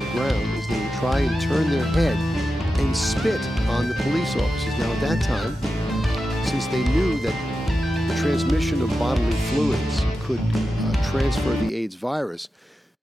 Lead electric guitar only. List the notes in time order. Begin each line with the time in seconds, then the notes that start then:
Already playing: D6
0.18 C6
0.45 C6
1.14 G5
1.28 A5
1.68 G5
1.83 E5
1.97 G5
2.09 A5
3.03 G5
3.18 G5
3.59 G5
3.99 C6
4.12 C6
4.40 C6
4.67 A5
5.90 C5
6.04 D5
6.18 E5
6.33 A5
6.46 D6
6.73 C6
6.99 C6
7.70 A5
7.83 G5
7.97 A5
8.10 G5
8.23 E5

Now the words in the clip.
the ground is they would try and turn their head and spit on the police officers. Now, at that time, since they knew that the transmission of bodily fluids could uh, transfer the AIDS virus.